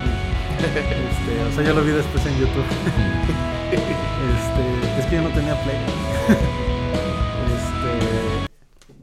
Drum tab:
CC |--------|x-------|--------|--------|
HH |o-o-o-o-|--o-o-o-|o-o-o-o-|o-o-o-o-|
SD |--o---o-|--o---o-|--o---o-|--o---o-|
BD |oo-oo---|oo-oo---|oo-oo---|oo-oo---|